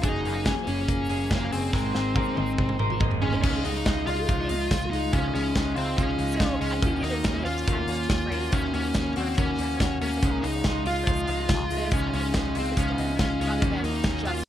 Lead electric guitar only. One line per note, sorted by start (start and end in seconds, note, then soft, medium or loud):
0.03 0.46 D#4 medium
0.46 0.52 C#4 loud
0.68 1.33 C#4 loud
1.31 1.52 A#3 medium
1.52 2.76 C4 medium
3.21 3.41 C#4 medium
3.42 3.62 C#4 medium
3.65 4.04 D#4 medium
4.06 4.90 F4 loud
4.91 5.13 D#4 loud
5.13 5.33 C#4 medium
5.34 5.77 C#4 loud
5.77 5.98 C4 loud
5.98 6.60 C#4 medium
6.61 7.05 C#4 loud
7.03 7.43 D#4 loud
7.45 8.55 F4 loud
8.53 8.73 C#4 loud
8.74 9.14 C#4 medium
9.17 9.36 C4 medium
9.37 9.97 C#4 medium
10.01 10.45 C#4 medium
10.43 10.83 D#4 medium
10.87 11.88 F4 loud
11.93 12.12 C#4 medium
12.15 12.58 C#4 loud
12.59 12.77 C4 medium
12.78 13.19 C#4 medium
13.20 13.40 C#4 medium
13.41 13.84 C#4 medium
13.84 14.23 D#4 loud
14.27 14.44 F4 loud